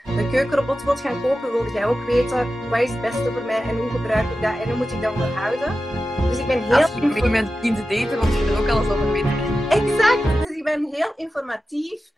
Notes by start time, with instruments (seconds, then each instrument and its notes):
0.06 double bass section A#1, cello section A#2, french horn section A#3 C#4, viola section F4, pipe organ F4 A#4 C#5 F5, violin section C#5 A#5, taiko
0.31 double bass section A#1, cello section A#2, viola section F4, violin section F4
0.58 double bass section A#1, cello section A#2, viola section F4, violin section A#4
0.82 double bass section A#1, cello section A#2, viola section F4, violin section F4, taiko
1.08 double bass section A#1, cello section A#2, viola section F4, violin section C#5
1.60 double bass section A#1, cello section A#2, viola section F4, violin section A#4
1.85 double bass section A#1, cello section A#2, viola section F4, violin section F4
2.10 double bass section A#1, cello section A#2, viola section F4, violin section C#5
2.35 double bass section A#1, cello section A#2, violin section F4, viola section F4
2.61 double bass section A#1, cello section A#2, viola section F4, violin section A#4
2.88 double bass section A#1, cello section A#2, viola section F4, violin section F4
3.12 double bass section A#1, cello section A#2, viola section F4, violin section C#5
3.64 double bass section A#1, cello section A#2, viola section F4, violin section A#4
3.90 double bass section A#1, cello section A#2, violin section F4, viola section F4
4.15 double bass section F1, cello section F2, french horn section G#3 C4, pipe organ F4 G#4 C5 F5, viola section F4, violin section C5 G#5, taiko
4.40 double bass section F1, cello section F2, viola section F4, violin section F4
4.66 double bass section F1, cello section F2, viola section F4, violin section G#4
4.91 double bass section F1, cello section F2, violin section F4, viola section F4
5.16 double bass section F1, cello section F2, viola section F4, violin section C5
5.68 double bass section F1, cello section F2, viola section F4, violin section G#4
5.92 double bass section F1, cello section F2, viola section F4, violin section F4
6.18 double bass section F1, cello section F2, viola section F4, violin section C5, taiko
6.44 double bass section F1, cello section F2, viola section F4, violin section F4
6.70 double bass section F1, cello section F2, viola section F4, violin section G#4
6.95 double bass section F1, cello section F2, viola section F4, violin section F4
7.20 double bass section F1, cello section F2, viola section F4, violin section C5, taiko
7.71 double bass section F1, cello section F2, viola section F4, violin section G#4
7.96 double bass section F1, cello section F2, viola section F4, violin section F4 G4 A#4, french horn section A#4
8.22 double bass section C#2, cello section C#3, viola section F3 C#4, pipe organ C#4 G#4 C#5 F5, violin section F4 G#4, french horn section G#4, concert bass drum, taiko, crash
8.47 double bass section C#2, cello section C#3, viola section C#3 G#3
8.72 double bass section C#2, cello section C#3, viola section C#3 F3, taiko low-mid
8.98 double bass section C#2, cello section C#3, viola section C#3 G#3
9.23 double bass section C#2, cello section C#3, viola section F3 C#4, violin section C#4 F4, french horn section F4
9.48 double bass section C#2, cello section C#3, viola section C#3 G#3, taiko low-mid
9.74 double bass section C#2, viola section C#3 F3, cello section C#3, violin section F4 G#4, french horn section G#4
10.24 double bass section C2, cello section C3, viola section D#3 D#4, violin section D#4 G#4, pipe organ D#4 C5 D#5, french horn section G#4, taiko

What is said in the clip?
een keukenrobot wilt gaan kopen, wil jij ook weten wat is het beste voor mij en hoe gebruik ik dat en hoe moet ik dat onderhouden. Dus ik ben heel... Als je met iemand begint te daten, wil je er ook alles over weten. Hè? Exact. Dus ik ben heel informatief